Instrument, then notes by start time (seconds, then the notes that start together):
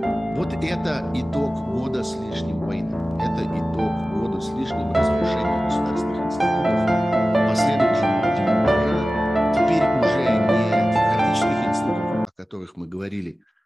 grand piano
0.03 A1 F5
0.37 E2
0.71 A3
1.02 E2
1.33 A3 E5
1.68 G3
1.99 A3
2.31 E2
2.61 A1
2.93 E2
3.20 A3 A5
3.50 E2
3.79 A3 G5
4.11 G3
4.42 A3
4.71 E2 F5
4.95 D2 E5
5.21 F3
5.45 A3 F5
5.71 D4
5.95 F4
6.18 D4
6.40 F3 G5
6.65 A2 E5
6.88 F3 F5
7.13 A2 E5
7.35 A3 D5
7.58 D4 F5
7.80 F4 E5
8.03 D4 G5
8.23 F3 F5
8.47 A2 E5
8.64 D2 D5
8.92 F3
9.14 A3
9.35 D4 E5
9.57 F4 F5
9.81 D4 E5
10.02 F3 D5
10.26 A2 E5
10.49 F3 D5
10.72 A2 F5
10.96 A3 A5
11.19 D4 G5
11.41 F4 F5
11.66 D4
11.89 F3
12.11 A2